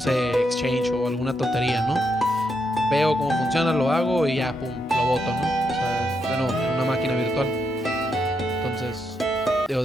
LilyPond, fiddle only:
\new Staff \with { instrumentName = "Fiddle" } { \time 3/4 \key e \minor \tempo 4 = 112 r2. | r2. | r2. | e''8 b'8 b'8 b'4 g'8 |
a'2~ a'8 g'8 | a'8 a'4 r8 a'8 fis'8 | }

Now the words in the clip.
sé, Exchange o alguna tontería, ¿no? Veo cómo funciona, lo hago y ya, pum, lo boto, ¿no? O sea, de nuevo, en una máquina virtual. Entonces, digo,